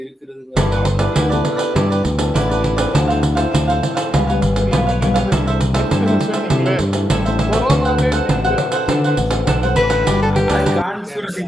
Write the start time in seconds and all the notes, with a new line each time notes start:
0.56 G1 G3 B3 E4 G4 A4 B4 D5, pandeiro
0.71 G4 B4 D5, pandeiro
0.85 muted cavaquinho stroke, pandeiro
0.99 B3 E4 G4 A4 B4 D5, pandeiro
1.15 D2 D3 E4 G4 B4 D5, pandeiro
1.30 B3 E4 G4 A4 B4 D5, pandeiro
1.45 pandeiro
1.57 G4 B4 D5, pandeiro
1.75 G2 G3 B3 E4 G4 A4 B4 D5, pandeiro
1.90 G4 B4 D5, pandeiro
2.03 D2, muted cavaquinho stroke, pandeiro
2.18 B3 E4 A4, pandeiro
2.34 A1 D3 E4 G4 B4 D5, pandeiro
2.49 B3 E4 G4 A4 B4 D5, pandeiro
2.63 E4 G4 B4 D5, pandeiro
2.76 F3 C4 E4 G4 B4 D5, pandeiro
2.93 D2 D3 D4 A4 C5 F5, pandeiro
3.08 F3 A4 C5 F5, pandeiro
3.12 C4 E4
3.21 muted cavaquinho stroke, pandeiro
3.35 F3 C4 E4 A4 C5 F5, pandeiro
3.51 D2 A2 D4 A4 C5 F5, pandeiro
3.68 A4 C5 F5, pandeiro
3.82 F3 C4 E4, pandeiro
3.95 A4 C5 F5, pandeiro
4.12 C#2 C#3 G3 B3 F4 B4 C#5 F5, pandeiro
4.27 G3 B3 F4 B4 C#5 F5, pandeiro
4.41 G#1, muted cavaquinho stroke, pandeiro
4.56 G3 B3 F4, pandeiro
4.71 B1 G#2 F4 B4 C#5 F5, pandeiro
4.87 B4 C#5 F5, pandeiro
5.01 G3 B3 F4 B4 C#5 F5, pandeiro
5.14 B4 C#5 F5, pandeiro
5.31 C2 C3 A3 D4 E4 A4 C5 E5, pandeiro
5.47 A4 C5 E5, pandeiro
5.61 muted cavaquinho stroke, pandeiro
5.74 A3 D4 E4 A4 C5 E5, pandeiro
5.90 G2 G3 E4 A4 C5 E5, pandeiro
6.06 A3 D4 E4 A4 C5 E5, pandeiro
6.21 pandeiro
6.33 A4 C5 E5, pandeiro
6.50 C3 A3 D4 E4 A4 C5 E5, pandeiro
6.66 A4 C5 E5, pandeiro
6.79 G2, muted cavaquinho stroke, pandeiro
6.93 A3 D4 E4, pandeiro
7.10 A1 G3 E4 A4 C5 E5, pandeiro
7.25 A3 D4 E4 A4 C5 E5, pandeiro
7.39 E4 A4 C5 E5, pandeiro
7.52 C4 F#4 A4 B4 C5 E5, pandeiro
7.69 D2 D3 D4 A4 C5 F#5, pandeiro
7.85 A4 C5 F#5, pandeiro
7.98 muted cavaquinho stroke, pandeiro
8.12 C4 F#4 A4 B4 C5 F#5, pandeiro
8.29 A1 A2 D4 A4 C5 F#5, pandeiro
8.44 C4 F#4 A4 B4 C5 F#5, pandeiro
8.58 pandeiro
8.72 A4 C5 F#5, pandeiro
8.87 D3 C4 D4 F#4 A4 B4 C5 F#5, pandeiro
9.04 A4 C5 F#5, pandeiro
9.17 A1, muted cavaquinho stroke, pandeiro
9.30 C4 F#4 B4, pandeiro
9.47 B1 A2 D4 A4 C5 F#5, pandeiro
9.63 C4 F#4 A4 B4 C5 F#5, pandeiro
9.75 A1 D4 A4 B4 C5 F#5, pandeiro
9.90 D4 F#4 A4 B4 C5 F#5, pandeiro
10.06 G1 G3 F#4 G4 B4 D5, pandeiro
10.22 D4 F#4 G4 A4 B4 D5, pandeiro
10.36 G4, muted cavaquinho stroke, pandeiro
10.49 D2 G4 B4 D5, pandeiro
10.66 G2 D3 D4 F#4 B4, pandeiro